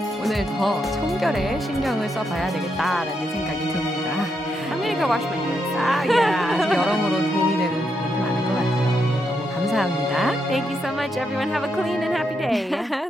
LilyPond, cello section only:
\new Staff \with { instrumentName = "Cello section" } { \clef bass \time 4/4 \key des \major \tempo 4 = 78 des1 | ees2 des2 | ees2 ces2 | des2 aes,4 bes,8 c8 | }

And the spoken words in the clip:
오늘 더 청결에 신경을 써봐야 되겠다라는 생각이 듭니다. I'm gonna 네. go wash my hands. 아, 예. 아주 여러모로 도움이 되는 부분이 많은 것 같아요. 오늘 너무 감사합니다. Thank you so much, everyone. Have a clean and happy day.